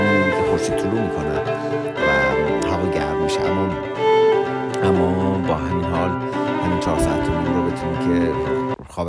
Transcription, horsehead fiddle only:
0.00 0.34 C5 loud
0.32 0.49 A4 medium
0.48 0.59 G4 medium
0.60 0.73 E4 medium
0.72 1.72 G4 medium
2.00 2.32 C5 loud
2.31 2.48 A4 medium
2.46 2.61 G4 medium
2.59 2.74 E4 medium
2.72 3.72 G4 medium
3.98 4.33 A4 loud
4.32 4.73 G4 medium
4.74 5.00 G4 medium
4.98 5.72 C4 medium
6.32 6.98 D4 medium
6.96 7.12 E4 medium
7.10 7.48 D4 medium
7.47 8.08 C4 medium
8.08 8.74 C4 medium

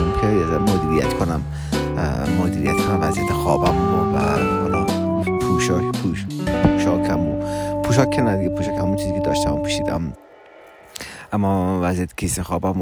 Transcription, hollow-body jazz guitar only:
1.03 1.18 D3 soft
1.03 1.18 C4 medium
1.03 1.18 F#4 medium
1.03 1.18 B4 medium
1.73 2.05 D3 soft
1.73 2.05 C4 medium
1.73 2.06 F#4 medium
1.73 2.06 B4 soft
2.27 3.74 B3 medium
2.27 3.74 D4 medium
4.36 5.84 F#3 medium
4.36 5.85 B3 medium
4.36 5.85 D4 medium
6.39 9.93 F#3 medium
6.53 10.07 B3 medium
6.64 10.18 D4 medium

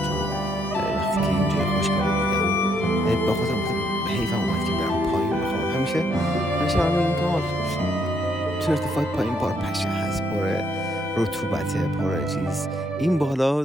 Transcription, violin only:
0.00 0.76 B5 loud
0.75 1.19 A5 medium
1.18 1.61 B5 medium
1.59 2.02 C6 loud
2.01 2.82 D6 loud
2.83 4.10 C6 loud
4.09 4.50 B5 loud
4.48 4.91 C6 loud
4.90 5.33 A5 medium
5.32 6.13 G5 loud
6.14 7.39 F5 loud
7.38 7.80 C6 medium
7.79 8.68 B5 medium
8.67 8.75 A5 medium
8.74 8.84 B5 medium
8.83 8.90 A5 medium
8.89 8.98 B5 medium
8.96 9.06 A5 medium
9.05 9.14 B5 medium
9.13 9.23 A5 medium
9.22 9.30 B5 medium
9.29 9.57 A5 medium
9.56 12.45 G5 medium

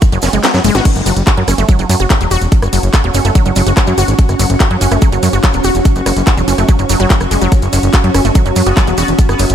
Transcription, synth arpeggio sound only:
0.12 0.17 F#3 medium
0.23 0.28 C#4 medium
0.33 0.41 G#3 medium
0.44 0.51 F#3 medium
0.65 0.70 G#3 loud
0.75 0.80 F#4 loud
1.06 1.09 F#3 medium
1.27 1.32 F#4 medium
1.37 1.45 F#3 medium
1.48 1.53 C#4 medium
1.58 1.66 A3 medium
1.69 1.72 F#3 medium
1.79 1.82 F#3 medium
1.89 1.97 F#3 medium
2.00 2.05 F#4 medium
2.10 2.15 F#3 medium
2.21 2.28 F#3 medium
2.31 2.34 F#4 loud
2.73 2.76 F#3 medium
2.94 2.99 F#4 medium
3.04 3.12 F#3 medium
3.14 3.19 C#4 medium
3.25 3.32 A3 medium
3.35 3.38 F#3 medium
3.46 3.49 F#3 medium
3.56 3.64 F#3 medium
3.67 3.72 F#4 medium
3.77 3.82 F#3 medium
3.87 3.95 F#3 medium
3.98 4.01 F#4 loud
4.39 4.42 F#3 medium
4.60 4.65 F#4 medium
4.71 4.78 F#3 medium
4.81 4.86 C#4 medium
4.92 4.99 A3 medium
5.02 5.05 F#3 medium
5.12 5.15 F#3 medium
5.23 5.30 F#3 medium
5.33 5.38 F#4 medium
5.44 5.49 F#3 medium
5.54 5.62 F#3 medium
5.64 5.67 F#4 loud
6.06 6.09 F#3 medium
6.27 6.32 F#4 medium
6.37 6.45 F#3 medium
6.48 6.53 C#4 medium
6.58 6.66 A3 medium
6.69 6.72 F#3 medium
6.79 6.82 F#3 medium
6.89 6.92 F#3 loud
7.00 7.05 F#3 loud
7.10 7.15 F#3 medium
7.31 7.36 G#3 medium
7.42 7.47 F#3 loud
7.73 7.76 F#3 medium
7.94 7.99 F#4 medium
8.04 8.12 F#3 medium
8.14 8.20 C#4 medium
8.25 8.32 A3 medium
8.35 8.38 F#3 medium
8.46 8.49 F#3 medium
8.56 8.64 F#3 medium
8.67 8.72 F#4 medium
8.77 8.82 F#3 medium
8.87 8.95 F#3 medium
8.98 9.01 F#4 loud
9.39 9.42 F#3 medium

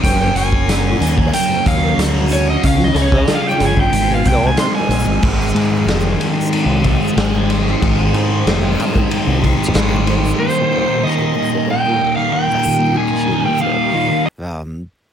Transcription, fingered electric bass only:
0.04 0.32 F#1 loud
0.34 0.92 F#1 loud
1.01 1.30 D#2 medium
1.66 1.95 D#2 medium
1.98 2.55 D2 medium
2.64 2.93 C#2 loud
2.95 3.24 C#2 medium
3.61 3.89 G1 loud
3.92 4.21 G#1 loud
4.26 4.55 C2 medium
4.89 5.04 A#1 medium
5.05 5.20 G#1 medium
5.22 5.51 G#1 medium
5.55 5.84 G#2 loud
5.85 6.15 F1 loud
6.66 6.96 C2 medium
7.17 7.74 G#1 medium
7.83 8.11 G#1 loud
8.13 8.42 G#2 loud
8.46 8.75 F1 loud
9.27 9.55 C2 medium
9.75 10.32 G#1 medium

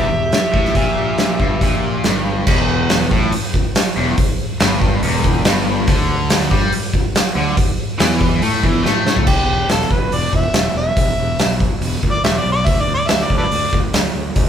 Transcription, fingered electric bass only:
0.00 0.10 E1 medium
0.12 0.32 E1 medium
0.54 0.74 A1 medium
0.75 1.36 A#1 medium
1.40 1.60 G1 medium
1.62 2.01 A#1 medium
2.05 2.44 G1 medium
2.47 3.07 E1 medium
3.12 3.31 A1 medium
3.97 4.16 E1 medium
4.19 muted fingered electric bass stroke soft
4.60 5.00 G1 loud
5.03 5.43 E1 medium
5.46 5.85 G1 loud
5.88 6.47 D2 medium
6.51 6.71 G2 medium
7.35 7.55 D2 medium
7.58 muted fingered electric bass stroke soft
8.00 8.39 E2 medium
8.42 8.62 A2 loud
8.64 8.83 E2 medium
8.84 9.24 A2 medium
9.27 9.41 E1 medium
9.48 9.62 E1 medium
9.70 9.84 E1 medium
9.91 10.05 E1 medium
10.12 10.26 E1 medium
10.34 10.48 E1 medium
10.54 10.68 E1 medium
10.74 10.89 E1 medium
10.97 11.11 E1 medium
11.18 11.32 E1 medium
11.38 11.67 B1 medium
11.81 11.95 E1 medium
12.04 12.18 D2 medium
12.24 12.38 E1 medium
12.46 12.67 B1 medium
12.67 12.81 D2 medium
12.88 13.02 D2 medium
13.09 13.23 D2 medium
13.30 13.44 D2 medium
13.51 13.66 D2 medium
13.73 13.87 D2 medium
13.93 14.08 D2 medium
14.15 14.29 D2 medium
14.36 14.49 D2 medium

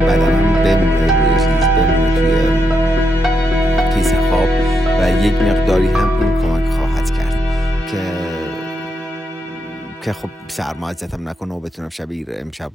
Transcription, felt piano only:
0.00 0.28 E4 medium
0.00 0.27 B4 medium
0.00 0.54 E5 medium
0.00 1.09 G5 medium
0.28 0.53 E4 medium
0.54 0.80 E5 medium
0.82 1.07 E4 medium
1.09 1.34 G5 medium
1.36 1.61 E4 medium
1.62 1.88 G5 medium
1.89 2.15 E4 medium
2.16 2.42 B4 medium
2.43 2.69 E4 medium
2.70 2.96 E5 medium
2.97 3.23 E4 medium
3.24 3.50 F#5 medium
3.51 3.77 E4 medium
3.78 4.04 F#5 medium
4.05 4.31 E4 medium
4.32 4.58 B4 medium
4.59 4.85 E4 medium
4.86 5.12 E5 medium
5.13 5.38 E4 medium
5.40 5.66 E4 medium
5.68 5.93 F#4 medium
5.95 6.10 D6 medium
6.21 6.46 E4 medium

